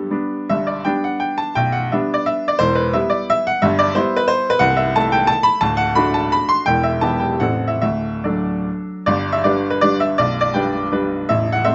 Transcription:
0.00 0.13 G2 medium
0.00 0.11 G3 soft
0.00 0.11 B3 soft
0.00 0.11 D4 soft
0.00 0.30 G4 medium
0.00 0.13 A4 medium
0.11 0.46 G3 soft
0.11 0.46 B3 soft
0.11 0.46 D4 soft
0.49 0.84 G1 medium
0.49 0.85 G2 medium
0.49 0.67 E5 medium
0.67 0.85 D5 medium
0.85 1.52 G3 medium
0.85 1.52 B3 soft
0.85 1.52 D4 medium
0.85 1.04 G5 medium
1.04 1.22 F#5 medium
1.20 1.38 G5 medium
1.38 1.55 A5 medium
1.55 1.90 B0 medium
1.55 1.90 B1 medium
1.55 1.73 G5 loud
1.72 1.90 F#5 medium
1.92 2.56 G3 medium
1.92 2.56 B3 medium
1.92 2.56 D4 medium
1.92 2.15 E5 medium
2.14 2.25 D5 medium
2.26 2.48 E5 medium
2.48 2.59 D5 medium
2.59 2.93 E1 medium
2.59 2.93 E2 medium
2.59 2.76 C5 loud
2.75 2.93 B4 medium
2.93 3.58 G3 medium
2.93 3.58 B3 medium
2.93 3.58 E4 medium
2.93 3.11 E5 medium
3.10 3.28 D5 medium
3.30 3.46 E5 loud
3.47 3.62 F#5 loud
3.62 3.94 G1 medium
3.62 3.94 G2 medium
3.62 3.77 E5 loud
3.79 3.95 D5 loud
3.95 4.58 G3 medium
3.95 4.57 B3 medium
3.95 4.58 E4 medium
3.95 4.18 C5 loud
4.16 4.28 B4 loud
4.28 4.50 C5 loud
4.50 4.61 B4 loud
4.59 4.93 C1 medium
4.59 4.93 C2 medium
4.59 4.76 F#5 loud
4.77 4.94 E5 medium
4.96 5.59 A3 medium
4.96 5.59 E4 medium
4.96 5.13 A5 loud
5.12 5.29 G5 loud
5.27 5.45 A5 loud
5.43 5.60 B5 loud
5.61 5.94 D1 medium
5.61 5.95 D2 medium
5.61 5.77 A5 loud
5.77 5.95 F#5 loud
5.95 6.62 A3 medium
5.95 6.63 D4 medium
5.95 6.63 F#4 medium
5.95 6.14 B5 loud
6.14 6.32 A5 loud
6.32 6.49 B5 loud
6.49 6.66 C6 loud
6.66 7.01 E1 medium
6.66 7.01 E2 medium
6.66 6.83 G5 loud
6.83 7.02 E5 medium
7.01 7.36 E3 medium
7.01 7.36 B3 medium
7.01 7.37 G4 medium
7.01 7.20 A5 medium
7.20 7.39 G5 medium
7.40 7.80 A0 medium
7.40 7.80 A1 medium
7.40 7.78 E3 soft
7.40 7.78 C4 soft
7.40 7.78 A4 soft
7.40 7.67 F#5 medium
7.68 7.80 E5 medium
7.82 8.24 D1 medium
7.82 8.24 D2 medium
7.82 8.24 E5 medium
8.24 9.03 F#3 soft
8.24 9.03 D4 medium
8.24 9.03 A4 medium
8.24 8.66 D5 medium
9.06 10.15 G1 medium
9.06 10.15 G2 medium
9.06 9.32 D5 loud
9.32 9.45 E5 loud
9.44 9.79 G3 medium
9.44 9.79 D4 soft
9.44 9.69 B4 medium
9.44 9.70 D5 medium
9.70 9.82 B4 medium
9.81 10.15 G3 medium
9.81 10.15 D4 medium
9.81 10.15 B4 medium
9.81 10.00 D5 loud
10.00 10.18 E5 loud
10.18 11.25 B0 medium
10.18 11.25 B1 medium
10.18 10.39 D5 loud
10.41 10.54 D5 loud
10.54 10.88 G3 medium
10.54 10.88 D4 medium
10.54 10.88 B4 medium
10.54 11.09 G5 medium
10.92 11.24 G3 medium
10.92 11.24 D4 medium
10.92 11.25 B4 medium
11.29 11.74 A0 medium
11.29 11.74 A1 medium
11.29 11.52 E5 loud
11.52 11.65 F#5 loud
11.64 11.74 A3 medium
11.64 11.74 C4 medium
11.64 11.74 C5 medium
11.64 11.74 E5 loud

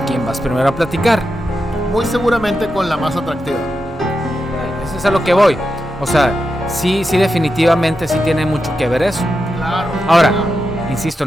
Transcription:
0.00 1.00 C#1 medium
0.00 1.00 C#2 medium
0.00 1.00 G#3 medium
0.00 1.00 C4 medium
0.00 0.71 C#4 loud
0.00 0.46 F4 medium
0.00 0.46 G#4 medium
0.00 0.47 C5 medium
0.46 0.93 F4 soft
0.46 0.93 G#4 medium
0.46 0.94 C5 medium
0.95 1.96 G#1 medium
0.95 1.97 G#2 medium
0.95 1.73 F3 medium
1.48 1.96 F4 medium
1.48 1.96 G#4 medium
1.48 1.96 C5 medium
1.73 1.99 G#3 medium
1.98 2.98 G1 medium
1.98 2.98 G2 medium
1.98 2.49 A#3 loud
2.48 2.99 D#4 loud
2.48 2.96 G4 medium
2.48 2.96 A#4 medium
2.48 2.97 D#5 medium
2.97 3.98 F1 medium
2.97 3.98 F2 medium
2.97 3.49 C#4 medium
3.48 4.00 F4 loud
3.48 3.97 G#4 medium
3.48 3.97 C#5 medium
3.99 5.04 D#1 medium
3.99 5.03 D#2 medium
3.99 4.26 G4 loud
4.24 5.05 C4 medium
4.52 5.02 G4 medium
4.52 5.02 C5 medium
4.52 5.03 D#5 medium
5.04 6.05 C#1 medium
5.04 6.05 C#2 medium
5.04 6.06 F4 loud
5.58 6.05 A#4 medium
5.58 6.05 C#5 medium
5.58 6.05 G#5 medium
6.07 7.08 C#1 medium
6.07 7.08 C#2 medium
6.07 7.10 F4 loud
6.60 7.07 A#4 medium
6.60 7.07 C#5 medium
6.60 7.07 G#5 medium
7.09 8.10 A#0 medium
7.09 8.10 A#1 medium
7.09 8.12 F#4 loud
7.62 8.09 A#4 medium
7.62 8.09 C#5 medium
7.62 8.09 F#5 medium
8.10 9.13 A#0 medium
8.10 9.13 A#1 medium
8.10 8.62 D#4 loud
8.62 8.89 C#4 medium
8.62 9.12 A#4 medium
8.62 9.12 C#5 medium
8.62 9.13 F#5 medium
9.14 10.18 B0 medium
9.14 10.18 B1 medium
9.14 9.94 F3 medium
9.69 10.17 G#4 medium
9.69 10.17 D5 medium
9.69 10.18 F5 medium
9.93 10.20 G3 loud
10.20 11.11 B0 medium
10.20 11.11 B1 medium
10.20 11.11 G#3 loud
10.76 11.11 G#4 medium
10.76 11.11 D5 medium
10.76 11.11 F5 medium

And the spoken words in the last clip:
quién vas primero a platicar? Muy seguramente con la más atractiva. Ok, eso es a lo que voy. O sea, sí, sí definitivamente sí tiene mucho que ver eso. Claro. Ahora, insisto,